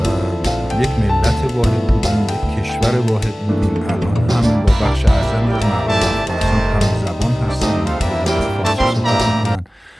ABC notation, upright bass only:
X:1
M:4/4
L:1/8
Q:"Swing" 1/4=151
K:Cmix
V:1 name="Upright bass" clef=bass
A,,, z B,,,2 C,,2 D,, z | G,,2 E,,2 D,,2 A,,2 | G,,2 F,,2 E,,2 D,, z | [K:C] C,,2 _B,,,2 A,,,2 G,,, z |
F,,,2 A,,, z C,,2 D,,2 | E,,2 G,,2 _B,,2 A,,2 |]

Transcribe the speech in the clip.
یک ملت واحد بودیم یک کشور واحد بودیم. الان هم با بخش اعظمی از مردم افغانستان هم زبان هستیم. اونها به زبان فارسی صحبت می‌کنن.